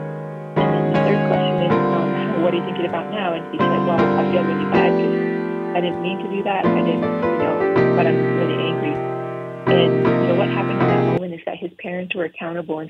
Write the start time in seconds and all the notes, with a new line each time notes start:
Already playing: D#3 G#3 C#4 F#4 B4
0.56 D#3 G#3 C#4 F#4 G#4 B5
0.94 D#3 G#3 C#4 F#4 C#5 G#5
1.33 F#5
1.70 D3 G3 C4 F4 A#4
3.59 D3 G3 C4 F4 C5
3.98 D3 G3 C4 F4 A#4
4.74 F3 A3 B3 D4 G4
6.64 F3 A3 B3 D4 F4
7.03 A4 D5
7.22 F4 B4
7.40 D4 A4
7.60 D4 G4
7.76 C3 F3 A#3 D#4 G4
9.67 C3 F3 A#3 D#4 G4
10.05 C3 F3 A#3 D#4 A#4
10.80 C3 F3 A#3 D#4 F#4
10.88 G#4